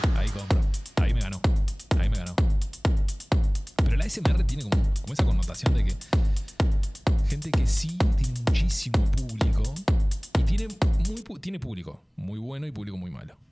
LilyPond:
\new DrumStaff \with { instrumentName = "Drums" } \drummode { \time 4/4 \tempo 4 = 128 <hh bd>16 hh16 hh16 hh16 <hh bd>16 hh16 hh16 hh16 <hh bd>16 hh16 hh16 hh16 <hh bd>16 hh16 hh16 hh16 | <hh bd>16 hh16 hh16 hh16 <hh bd>16 hh16 hh16 hh16 <hh bd>16 hh16 hh16 hh16 <hh bd>16 hh16 hh16 hh16 | <hh bd>16 hh16 hh16 hh16 <hh bd>16 hh16 hh16 hh16 <hh bd>16 hh16 hh16 hh16 <hh bd>16 hh16 hh16 hh16 | <hh bd>16 hh16 hh16 hh16 <hh bd>16 hh16 hh16 hh16 <hh bd>16 hh16 hh16 hh16 <hh bd>16 hh16 hh16 hh16 |
<hh bd>16 hh16 hh16 hh16 <hh bd>16 hh16 hh16 hh16 <hh bd>16 hh16 hh16 hh16 <hh bd>16 hh16 hh16 hh16 | <hh bd>16 hh16 hh16 hh16 <hh bd>16 hh16 hh16 hh16 <hh bd>16 hh16 hh16 hh16 <hh bd>16 hh16 hh16 hh16 | }